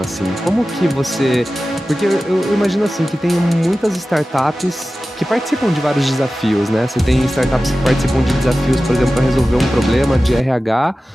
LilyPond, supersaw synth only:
\new Staff \with { instrumentName = "Supersaw synth" } { \clef bass \time 4/4 \key fis \minor \tempo 4 = 138 <a, e cis'>1~ | <a, e cis'>1 | <gis, e b>1~ | <gis, e b>1 |
<fis cis' cis''>1~ | <fis cis' cis''>1 | }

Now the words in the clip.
assim? Como que você... Porque eu, imagino, assim, que tem muitas startups que participam de vários desafios, né? Você tem startups que participam de desafios, por exemplo, para resolver um problema de RH